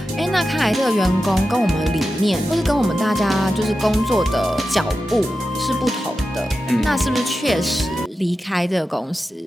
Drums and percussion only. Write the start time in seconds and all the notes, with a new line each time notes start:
0.09 closed hi-hat
0.26 closed hi-hat
0.41 closed hi-hat
0.58 closed hi-hat
0.73 snare
0.90 closed hi-hat
1.05 kick, closed hi-hat
1.23 snare, closed hi-hat
1.37 kick, closed hi-hat
1.55 closed hi-hat
1.69 kick, closed hi-hat
1.86 kick, closed hi-hat
2.01 snare
2.18 closed hi-hat
2.33 open hi-hat
2.51 snare, closed hi-hat
2.65 kick, closed hi-hat
2.83 closed hi-hat
2.98 closed hi-hat
3.15 snare, closed hi-hat
3.30 snare
3.47 closed hi-hat
3.62 closed hi-hat
3.80 snare, closed hi-hat
3.94 kick, closed hi-hat
4.12 closed hi-hat
4.26 kick, closed hi-hat
4.44 closed hi-hat
4.58 snare
4.75 closed hi-hat
4.90 kick, closed hi-hat
5.08 snare, closed hi-hat
5.23 closed hi-hat
5.40 closed hi-hat
5.55 closed hi-hat
5.72 closed hi-hat
5.87 snare
6.04 closed hi-hat
6.19 kick, closed hi-hat
6.37 closed hi-hat
6.50 kick, closed hi-hat
6.68 closed hi-hat
6.83 kick, closed hi-hat
7.01 kick, closed hi-hat
7.16 snare
7.32 closed hi-hat
7.47 closed hi-hat
7.65 snare, closed hi-hat
7.80 kick, closed hi-hat
7.97 closed hi-hat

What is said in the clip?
哎，那看来这个员工跟我们理念，或是跟我们大家就是工作的脚步是不同的，嗯。那是不是确实离开这个公司？